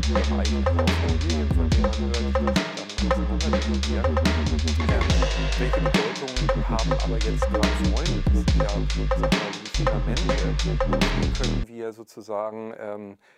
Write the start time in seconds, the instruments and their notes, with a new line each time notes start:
0.03 wobble bass C#2, closed hi-hat, ride
0.15 snare, low woodblock
0.24 closed hi-hat
0.45 closed hi-hat, ride
0.66 wobble bass E2, low woodblock
0.79 low woodblock
0.87 snare, closed hi-hat, ride
1.08 kick, closed hi-hat
1.21 closed hi-hat
1.25 wobble bass D#2
1.30 closed hi-hat, ride
1.51 wobble bass E2, kick
1.72 wobble bass C#2, kick, closed hi-hat, ride
1.84 low woodblock
1.93 closed hi-hat
2.14 closed hi-hat, ride
2.35 low woodblock
2.47 low woodblock
2.56 snare, closed hi-hat, ride
2.77 closed hi-hat
2.89 closed hi-hat
2.98 wobble bass B1, closed hi-hat, ride
3.11 low woodblock
3.41 wobble bass C#2, closed hi-hat, ride
3.53 snare, low woodblock
3.62 closed hi-hat
3.74 closed hi-hat
3.83 closed hi-hat, ride
4.04 wobble bass D#2, low woodblock
4.17 low woodblock
4.25 snare, closed hi-hat, ride
4.46 kick, closed hi-hat
4.59 closed hi-hat
4.68 closed hi-hat, ride
4.80 cross-stick
4.89 kick, cross-stick
5.01 cross-stick
5.10 wobble bass G#1, kick, closed hi-hat, crash, ride
5.22 low woodblock
5.31 closed hi-hat
5.52 closed hi-hat, ride
5.73 low woodblock
5.86 low woodblock
5.94 snare, closed hi-hat, ride
6.16 closed hi-hat
6.28 closed hi-hat
6.36 wobble bass F#1, closed hi-hat, ride
6.49 low woodblock
6.79 wobble bass G#1, closed hi-hat, ride
6.91 low woodblock
7.00 closed hi-hat
7.21 closed hi-hat, ride
7.42 wobble bass B1, low woodblock
7.54 low woodblock
7.63 snare, closed hi-hat, ride
7.84 kick, closed hi-hat
7.97 closed hi-hat
8.06 closed hi-hat, ride
8.27 wobble bass B1, kick
8.48 wobble bass G#1, kick, closed hi-hat, ride
8.60 low woodblock
8.69 closed hi-hat
8.90 closed hi-hat, ride
9.11 low woodblock
9.23 low woodblock
9.32 snare, closed hi-hat, ride
9.53 closed hi-hat
9.66 closed hi-hat
9.74 wobble bass F#1, closed hi-hat, ride
9.87 low woodblock
10.17 wobble bass G#1, closed hi-hat, ride
10.29 snare, closed hi-hat, low woodblock
10.38 closed hi-hat
10.59 closed hi-hat, ride
10.80 wobble bass D#1, low woodblock
10.93 low woodblock
11.01 snare, closed hi-hat, ride
11.22 kick, closed hi-hat
11.35 closed hi-hat
11.44 closed hi-hat, ride